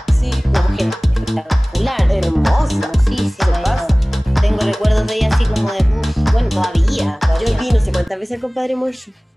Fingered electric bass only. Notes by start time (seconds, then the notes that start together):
0.08 C2
0.45 C2
0.68 G2
0.79 A2
1.03 A1
1.16 A2
1.27 A2
1.75 A1
1.99 D2
2.35 D2
2.59 A1
2.70 G2
2.94 G1
3.07 G2
3.18 G2
3.65 G1
3.89 C2
4.26 C2
4.50 G2
4.61 A2
4.84 A1
4.97 A2
5.21 D2
5.45 A1
5.56 A2
5.80 D2
6.16 D2
6.40 A1
6.51 G2
6.75 G1
6.88 G2
6.99 G2
7.46 G1
7.70 C2